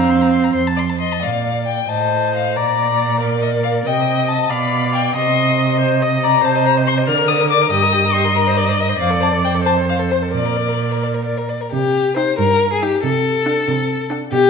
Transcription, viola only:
0.00 0.54 C4 medium
1.89 2.59 C5 soft
2.57 3.21 D5 soft
3.21 3.87 A#4 soft
3.86 4.51 D#5 medium
4.50 5.16 D5 medium
5.17 5.80 D#5 medium
5.81 6.04 C5 medium
6.02 6.25 D#5 medium
6.24 6.44 D5 medium
6.45 7.09 C5 medium
7.07 7.71 A#4 medium
7.71 8.97 D#5 medium
9.00 9.64 D5 medium
9.65 10.32 C5 medium
10.33 11.37 A#4 soft
12.17 12.33 D#4 medium
12.82 12.98 D#4 medium
13.46 13.62 D4 medium
14.10 14.27 D4 soft

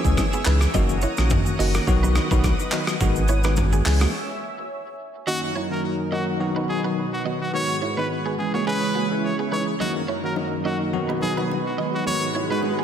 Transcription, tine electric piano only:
0.05 0.25 E3 medium
0.05 0.25 G#3 medium
0.05 0.25 C#4 medium
0.05 0.26 G#4 medium
0.46 0.68 E3 medium
0.46 0.68 G#3 medium
0.46 0.68 C#4 medium
0.46 0.68 G#4 medium
0.74 0.96 D#3 medium
0.74 0.96 A#3 medium
0.74 0.96 C#4 medium
0.74 0.96 F#4 loud
1.18 1.56 D#3 medium
1.18 1.56 A#3 medium
1.18 1.56 C#4 medium
1.18 1.56 F#4 medium
1.59 1.85 D#3 medium
1.59 1.85 A#3 medium
1.59 1.85 C#4 medium
1.59 1.86 F#4 medium
1.87 2.27 D#3 loud
1.87 2.27 F#3 medium
1.87 2.28 B3 medium
1.87 2.28 F#4 loud
2.31 2.52 D#3 medium
2.31 2.52 F#3 medium
2.31 2.52 B3 medium
2.31 2.52 F#4 medium
2.72 2.94 D#3 medium
2.72 2.94 F#3 medium
2.72 2.94 B3 medium
2.72 2.94 F#4 medium
3.00 3.22 D#3 medium
3.00 3.22 G#3 medium
3.00 3.23 B3 medium
3.00 3.23 F#4 loud
3.44 3.82 D#3 medium
3.44 3.82 G#3 medium
3.44 3.83 B3 medium
3.44 3.83 F#4 medium
3.85 4.12 E3 medium
3.85 4.12 G#3 medium
3.85 4.12 C#4 medium
3.85 4.12 G#4 medium
5.27 5.49 D#3 medium
5.27 5.49 A#3 medium
5.27 5.49 C#4 medium
5.27 5.49 F#4 loud
5.71 6.09 D#3 medium
5.71 6.09 A#3 medium
5.71 6.09 C#4 medium
5.71 6.09 F#4 medium
6.12 6.38 D#3 medium
6.12 6.38 A#3 medium
6.12 6.38 C#4 medium
6.12 6.38 F#4 medium
6.40 6.80 D#3 medium
6.40 6.80 F#3 medium
6.40 6.80 B3 medium
6.40 6.80 F#4 medium
6.84 7.05 D#3 medium
6.84 7.05 F#3 medium
6.84 7.05 B3 medium
6.84 7.05 F#4 medium
7.25 7.47 D#3 medium
7.25 7.47 F#3 medium
7.25 7.47 B3 medium
7.25 7.47 F#4 medium
7.53 7.75 D#3 medium
7.53 7.75 G#3 medium
7.53 7.75 B3 medium
7.53 7.76 F#4 medium
7.97 8.35 D#3 medium
7.97 8.35 G#3 medium
7.97 8.35 B3 medium
7.97 8.35 F#4 medium
8.38 8.64 E3 medium
8.38 8.65 G#3 medium
8.38 8.65 C#4 medium
8.38 8.65 G#4 medium
8.66 9.07 E3 medium
8.66 9.07 G#3 medium
8.66 9.07 C#4 medium
8.66 9.07 G#4 loud
9.10 9.31 E3 medium
9.10 9.31 G#3 medium
9.10 9.31 C#4 medium
9.10 9.31 G#4 medium
9.51 9.73 E3 medium
9.51 9.73 G#3 medium
9.51 9.74 C#4 medium
9.51 9.74 G#4 medium
9.80 10.02 D#3 medium
9.80 10.02 A#3 medium
9.80 10.02 C#4 medium
9.80 10.02 F#4 medium
10.23 10.62 D#3 medium
10.23 10.62 A#3 medium
10.23 10.62 C#4 medium
10.23 10.62 F#4 medium
10.65 10.91 D#3 medium
10.65 10.91 A#3 medium
10.65 10.91 C#4 medium
10.65 10.91 F#4 medium
10.93 11.33 D#3 medium
10.93 11.33 F#3 medium
10.93 11.33 B3 medium
10.93 11.33 F#4 loud
11.37 11.57 D#3 medium
11.37 11.57 F#3 medium
11.37 11.58 B3 medium
11.37 11.58 F#4 medium
11.78 12.00 D#3 medium
11.78 12.00 F#3 medium
11.78 12.00 B3 medium
11.78 12.00 F#4 medium
12.06 12.28 D#3 medium
12.06 12.28 G#3 medium
12.06 12.28 B3 medium
12.06 12.28 F#4 loud
12.50 12.83 D#3 medium
12.50 12.83 G#3 medium
12.50 12.83 B3 medium
12.50 12.83 F#4 medium

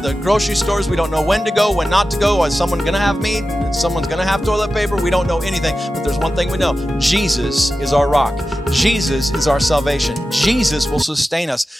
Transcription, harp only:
0.00 0.13 F#4 medium
0.00 0.34 G#4 loud
0.00 0.48 B4 medium
0.00 0.91 D#5 medium
0.00 0.13 F#5 medium
0.07 2.24 F4 medium
0.34 1.84 G#4 medium
0.62 1.57 A#4 medium
0.89 1.30 C#5 medium
1.16 2.82 F5 loud
1.30 3.07 C#5 medium
1.57 2.79 A#4 medium
1.85 2.12 G#4 medium
2.12 2.52 G#4 medium
2.25 4.43 F4 medium
2.52 4.03 G#4 medium
2.79 3.75 A#4 medium
3.07 3.48 C#5 medium
3.34 5.01 F5 loud
3.48 5.25 C#5 medium
3.76 4.97 A#4 medium
4.03 4.30 G#4 medium
4.30 4.70 G#4 medium
4.43 6.61 F4 medium
4.70 6.21 G#4 medium
4.98 5.94 A#4 medium
5.25 5.66 C#5 medium
5.52 7.19 F5 medium
5.67 7.43 C#5 medium
5.94 7.15 A#4 medium
6.21 6.48 G#4 medium
6.49 6.88 G#4 medium
6.61 9.14 F4 medium
6.89 8.39 G#4 medium
7.16 8.12 A#4 medium
7.43 7.84 C#5 medium
7.70 9.37 F5 medium
7.85 9.76 C#5 medium
8.12 9.07 A#4 medium
8.40 8.66 G#4 medium
8.67 8.79 G#4 medium
8.80 9.88 G#4 medium
9.07 9.40 A#4 medium
9.34 9.68 B4 loud
9.62 10.03 A#4 medium
9.89 10.85 G#4 medium
10.03 10.36 A#4 medium
10.30 10.64 B4 medium
10.58 11.03 A#4 medium
10.85 10.97 G#4 loud
10.98 11.03 G#4 medium

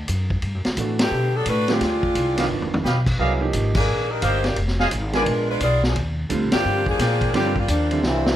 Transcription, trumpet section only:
2.38 2.46 G4 medium
2.38 2.46 B4 medium
2.38 2.46 D#5 medium
2.38 2.46 F5 medium
2.84 2.99 G4 medium
2.84 2.99 B4 medium
2.84 2.99 D#5 medium
2.84 2.99 F5 medium
3.18 3.34 A#4 medium
3.18 3.33 D5 medium
3.18 3.33 D#5 medium
3.18 3.33 F5 medium
4.22 4.37 A#4 medium
4.22 4.37 D5 medium
4.22 4.37 D#5 medium
4.22 4.37 F5 medium
4.79 4.88 G#4 loud
4.79 4.88 C5 medium
4.79 4.88 D#5 medium
4.79 4.87 F5 loud
5.14 5.22 A#4 medium
5.14 5.23 B4 medium
5.14 5.22 D5 medium
5.14 5.22 G#5 loud
6.99 7.51 A#4 medium
6.99 7.51 D5 medium
6.99 7.51 F5 medium
6.99 7.51 G5 medium

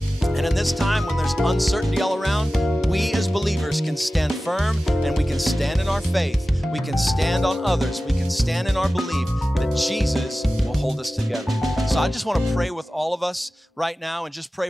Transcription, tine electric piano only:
0.00 0.17 C4 medium
0.00 0.18 G4 medium
0.00 0.18 G#4 medium
0.00 0.18 A#4 medium
0.00 0.19 F5 medium
0.21 1.36 D#4 medium
0.21 1.36 F4 medium
0.21 1.37 G#4 medium
0.21 1.37 B4 medium
0.21 1.37 F5 medium
0.95 1.09 D#6 medium
1.09 1.23 B5 medium
1.24 1.52 G#5 medium
1.38 2.53 D4 medium
1.38 2.53 F#4 medium
1.38 2.53 G#4 medium
1.38 2.53 A#4 medium
1.38 2.54 F5 medium
2.53 4.84 D#4 medium
2.53 4.84 F#4 medium
2.53 4.84 A#4 medium
2.53 4.85 C#5 medium
2.53 4.85 F5 loud
4.86 7.17 D#4 medium
4.86 7.18 F4 medium
4.86 7.18 A4 medium
4.86 7.18 C5 medium
4.86 6.61 F5 medium
6.63 6.92 F5 medium
6.93 7.07 G5 medium
7.07 7.36 A5 medium
7.20 9.52 C#4 medium
7.20 9.52 G4 medium
7.20 9.52 A#4 medium
7.20 9.52 C5 medium
7.20 9.53 F5 medium
8.98 9.12 D#6 medium
9.12 9.40 C#6 medium
9.41 9.69 A#5 medium
9.55 11.86 D4 medium
9.55 11.87 F#4 medium
9.55 11.87 B4 medium
9.55 11.87 C5 medium
9.55 11.29 E5 medium
11.47 11.61 A5 medium
11.62 11.76 F#5 medium
11.77 12.04 E5 medium
11.91 12.07 A#3 medium
11.91 12.07 C#4 medium
11.91 12.07 G4 medium
11.91 12.07 C5 medium
12.35 12.62 A#3 medium
12.35 12.62 C#4 medium
12.35 12.62 G4 medium
12.35 12.62 C5 medium

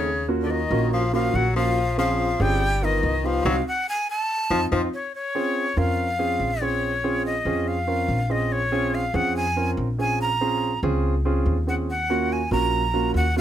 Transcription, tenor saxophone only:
0.00 0.26 C#3 medium
0.43 0.53 D3 medium
0.51 0.93 D#3 medium
0.93 1.12 F3 medium
1.14 1.38 F3 medium
1.36 1.55 F#3 medium
1.56 1.95 F3 medium
1.98 2.42 F3 medium
2.41 2.84 G3 medium
2.83 3.27 D#3 medium
3.25 3.45 F3 medium
3.45 3.55 F#3 loud
4.51 4.61 F3 medium
4.72 4.82 F3 medium

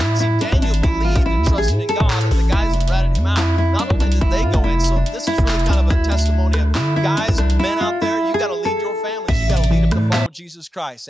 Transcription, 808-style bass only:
0.00 0.39 A2 loud
0.52 0.82 G#1 loud
0.83 1.06 A1 loud
1.05 1.15 G#1 loud
1.16 1.38 A1 loud
1.37 1.46 E2 loud
1.47 1.69 A1 loud
1.68 1.79 A2 loud
2.00 2.30 A2 loud
2.31 2.52 A1 loud
2.52 3.17 F1 loud
3.16 3.76 F2 loud
3.90 4.20 C2 loud
4.42 4.53 A2 loud
4.54 5.04 F1 loud
5.38 5.68 F1 loud
5.69 5.90 C2 loud
5.90 6.76 D2 loud
6.75 7.15 D3 loud
7.28 7.58 C2 loud
9.28 9.93 A1 loud
9.92 10.26 A2 loud

